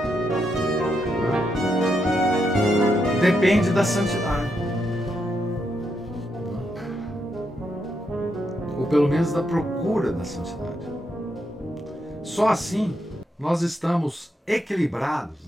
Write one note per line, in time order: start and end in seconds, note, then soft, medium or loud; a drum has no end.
0.00 1.00 F#4 loud
0.00 0.25 D#5 loud
0.00 0.26 D#5 loud
0.00 concert bass drum medium
0.00 snare medium
0.05 0.47 A#1 medium
0.29 0.38 D#3 medium
0.29 0.39 F#3 medium
0.29 0.38 A#3 medium
0.29 0.39 A#3 medium
0.29 0.39 D#4 medium
0.29 0.54 C#5 loud
0.29 0.36 C#5 loud
0.42 snare medium
0.54 0.97 D#2 loud
0.54 0.78 D#5 loud
0.54 concert bass drum medium
0.54 snare medium
0.78 0.89 D#3 medium
0.78 0.89 F#3 medium
0.78 0.89 A#3 medium
0.78 0.89 D#4 medium
0.78 0.84 C5 loud
0.78 1.05 C5 loud
0.92 snare soft
1.04 1.47 A#1 loud
1.04 1.51 F4 loud
1.04 1.54 A#4 loud
1.04 1.51 A#4 medium
1.04 concert bass drum medium
1.04 snare medium
1.30 1.39 D#3 loud
1.30 1.39 F#3 medium
1.30 1.39 A#3 loud
1.30 1.39 A#3 medium
1.30 1.39 D#4 medium
1.30 snare medium
1.54 1.99 F#2 loud
1.54 2.02 F#3 medium
1.54 2.02 A#3 medium
1.54 2.01 D#4 loud
1.54 2.02 D#4 loud
1.54 1.60 F#5 loud
1.54 1.78 F#5 loud
1.54 concert bass drum loud
1.54 snare medium
1.54 crash soft
1.68 snare medium
1.79 1.88 D#3 loud
1.79 1.88 A#3 loud
1.79 2.03 D#5 loud
1.79 1.87 D#5 loud
1.79 snare medium
2.04 2.49 F#2 loud
2.04 2.52 F#3 loud
2.04 2.52 A#3 loud
2.04 2.51 D#4 loud
2.04 2.52 D#4 loud
2.04 2.55 F#5 loud
2.04 2.51 F#5 loud
2.04 concert bass drum medium
2.04 snare medium
2.31 2.39 D#3 loud
2.31 2.40 A#3 loud
2.42 snare medium
2.54 2.92 G#2 loud
2.54 3.55 F3 loud
2.54 3.56 B3 loud
2.54 3.05 C#4 loud
2.54 3.52 F4 loud
2.54 2.79 F5 loud
2.54 2.78 F5 loud
2.54 concert bass drum medium
2.54 snare medium
2.79 2.88 F3 loud
2.79 2.88 B3 loud
2.79 2.91 F5 loud
2.79 3.04 F5 loud
2.93 snare medium
3.03 3.50 G#2 medium
3.03 3.54 B3 loud
3.03 3.51 D#5 loud
3.03 3.52 D#5 loud
3.03 concert bass drum medium
3.03 snare medium
3.30 3.39 F3 medium
3.30 3.39 B3 medium
3.30 snare medium
3.55 4.00 A#2 medium
3.55 5.28 F3 medium
3.55 5.27 A#3 medium
3.55 5.28 A#3 medium
3.55 5.28 F4 medium
3.55 5.27 D5 loud
3.55 concert bass drum medium
3.55 snare medium
3.55 crash soft
3.68 snare medium
3.80 3.89 F3 medium
3.80 3.89 A#3 medium
3.80 snare medium
4.05 4.50 A#2 medium
4.05 4.17 F3 medium
4.05 concert bass drum medium
4.05 snare medium
4.32 4.43 D3 medium
4.44 snare medium
4.56 5.00 A#2 medium
4.56 5.02 F3 medium
4.56 concert bass drum medium
4.56 snare medium
5.06 5.50 A#2 medium
5.06 5.53 F3 medium
5.06 concert bass drum medium
5.06 snare medium
5.57 5.98 D#2 soft
5.57 6.04 A#3 medium
5.57 concert bass drum medium
5.80 5.91 D#4 soft
5.80 5.91 F#4 soft
5.80 5.91 A#4 soft
5.80 5.89 F#5 soft
5.80 snare soft
6.07 6.49 A#1 soft
6.07 6.18 B3 medium
6.07 concert bass drum medium
6.31 6.56 A#3 medium
6.31 6.41 D#4 soft
6.31 6.41 F#4 soft
6.31 6.41 A#4 soft
6.31 6.40 F#5 soft
6.31 snare soft
6.57 6.99 D2 medium
6.57 6.82 G#3 medium
6.57 concert bass drum medium
6.81 7.28 A#3 medium
6.81 6.91 F4 soft
6.81 6.91 G#4 soft
6.81 6.91 A#4 soft
6.81 6.91 F5 soft
6.81 snare soft
7.07 7.49 D2 medium
7.07 concert bass drum medium
7.32 7.44 G#3 medium
7.32 7.42 F4 soft
7.32 7.42 G#4 soft
7.32 7.42 A#4 soft
7.32 7.42 F5 soft
7.32 snare soft
7.58 7.99 D#2 medium
7.58 7.82 F#3 medium
7.58 concert bass drum medium
7.82 8.08 A#3 medium
7.82 7.92 D#4 soft
7.82 7.92 F#4 soft
7.82 7.92 A#4 soft
7.82 7.91 F#5 soft
7.82 snare soft
8.08 8.50 A#1 medium
8.08 8.31 G#3 medium
8.08 concert bass drum medium
8.33 8.56 F#3 medium
8.33 8.43 D#4 soft
8.33 8.43 F#4 soft
8.33 8.43 A#4 soft
8.33 8.42 F#5 soft
8.33 snare soft
8.58 9.00 C#2 medium
8.58 9.05 F3 medium
8.58 concert bass drum medium
8.83 8.92 F4 soft
8.83 8.92 A#4 medium
8.83 8.92 C#5 soft
8.83 snare soft
9.08 9.46 C#2 medium
9.08 9.55 F3 medium
9.08 concert bass drum medium
9.34 9.43 A#4 soft
9.34 9.43 C#5 soft
9.34 snare soft
9.58 10.00 B1 medium
9.58 9.84 C#4 medium
9.58 concert bass drum medium
9.83 10.34 B3 medium
9.83 9.93 D#4 soft
9.83 9.93 F#4 soft
9.83 9.93 B4 soft
9.83 9.93 D#5 soft
9.83 snare soft
10.08 10.51 F#2 medium
10.08 concert bass drum medium
10.32 10.58 A#3 medium
10.32 10.42 D#4 soft
10.32 10.43 F#4 soft
10.32 10.43 B4 soft
10.32 10.44 D#5 soft
10.32 snare soft
10.58 11.01 G#1 medium
10.58 10.70 G#3 medium
10.58 concert bass drum medium
10.83 10.95 B3 medium
10.83 10.92 D#4 soft
10.83 10.92 F4 soft
10.83 10.93 B4 soft
10.83 10.93 F5 soft
10.83 snare soft
11.09 11.51 A#1 soft
11.09 11.32 A#3 medium
11.09 concert bass drum medium
11.34 11.45 F3 medium
11.34 11.43 D4 soft
11.34 11.43 F4 soft
11.34 11.43 A#4 soft
11.34 11.44 F5 soft
11.34 snare soft
11.59 12.02 D#2 soft
11.59 13.23 D#3 medium
11.59 concert bass drum medium
11.84 11.94 D#4 soft
11.84 11.94 F#4 soft
11.84 11.93 A#4 soft
11.84 11.94 D#5 soft
11.84 snare soft
12.09 12.52 A#1 soft
12.09 12.62 G#3 medium
12.09 concert bass drum medium
12.34 12.44 D#4 soft
12.34 12.44 F#4 soft
12.34 12.44 A#4 soft
12.34 12.44 D#5 soft
12.34 snare soft
12.60 13.02 D#2 soft
12.60 12.84 A#3 soft
12.60 concert bass drum medium
12.60 snare medium
12.84 13.09 G#3 soft
12.84 12.94 D#4 soft
12.84 12.94 F#4 soft
12.84 12.94 A#4 soft
12.84 12.94 D#5 soft
13.10 13.23 A#1 medium
13.10 13.23 F#3 soft
13.10 concert bass drum medium
13.10 snare soft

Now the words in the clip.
né, depende da santidade. Né? Ou pelo menos da procura da santidade. Só assim nós estamos equilibrados.